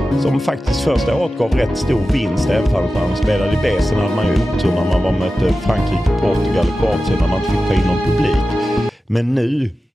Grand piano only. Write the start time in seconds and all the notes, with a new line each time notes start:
Already playing: F#3 C#4 F4 G#4 A#4
0.10 C#3 C#4 D#4 B4
0.18 F4
0.67 C#3 C#4 B4
0.74 F4
0.95 C#3 C#4 F4 B4
1.52 F3 B3 D#4 G#4
1.68 F3 B3 D#4 G#4
2.37 F3 B3 D#4 F#4
2.46 G#4
3.78 F3 B3 D#4 G#4
3.94 F3 B3 D#4 F#4
4.02 G#4
4.63 F3 B3 D#4 G#4
6.06 A#2 A#3 D#4 G#4
6.21 A#2 A#3 D#4 G4
6.30 G#4
6.91 A#2 A#3 D#4 G#4
8.33 A#2 A#3 D#4 G#4
8.48 A#2 A#3 D#4 G#4